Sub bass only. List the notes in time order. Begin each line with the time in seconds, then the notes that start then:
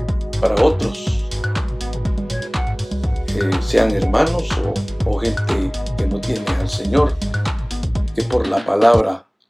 Already playing: G#1
0.33 G#1
1.07 G#1
1.32 G#2
1.81 G#1
2.54 B1
2.91 C#2
3.28 G#2
3.77 G#1
4.27 G#1
4.76 G#2
4.88 G#1
5.00 G#1
5.25 G#2
5.74 G#1
6.48 B1
6.85 C#2
7.22 G#2
7.71 G#1
8.32 C#2
8.94 G#1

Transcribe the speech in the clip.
para otros, eh, sean hermanos o, gente que no tiene al Señor, que por la palabra,